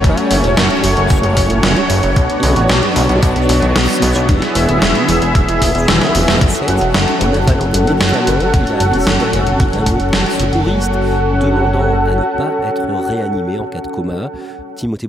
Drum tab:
HH |xxoxxxoxxxoxxxox|xxoxxxoxxxoxxxox|xxoxxxoxxxoxxxox|xxxxxxxxxxxxxxxx|
SD |----o-------o---|----o-------o---|-o--o-------oo-o|----o-------o---|
T1 |----------------|----------------|------------o---|----------------|
BD |o-------o-o-----|o-------o-------|o-------o-o-----|o-------o-------|

HH |xxxxxxxxxxxxxxxx|----------------|----------------|
SD |----o-------o---|----------------|----------------|
T1 |----------------|----------------|----------------|
BD |o-------o-o-----|----------------|----------------|